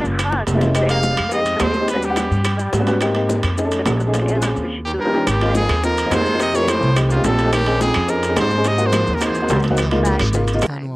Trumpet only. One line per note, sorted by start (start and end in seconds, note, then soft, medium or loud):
0.90 1.30 F5 loud
1.33 1.64 D#5 medium
1.62 1.90 C5 medium
1.90 2.06 B4 medium
2.05 2.60 G4 medium
4.85 4.92 G4 medium
5.00 5.29 A#4 medium
5.28 5.56 G4 medium
5.57 5.82 G#4 loud
5.85 6.15 A#4 medium
6.14 6.41 C5 loud
6.42 6.57 D#5 loud
6.56 6.72 C#5 loud
6.70 6.97 C5 medium
7.12 7.27 F4 medium
7.25 7.53 A4 medium
7.54 7.80 G4 loud
7.82 8.11 G#4 medium
8.10 8.37 A#4 medium
8.39 8.69 C5 loud
8.67 8.88 D#5 medium
8.86 9.16 C5 medium
9.14 9.23 A#4 medium
9.25 9.63 C5 medium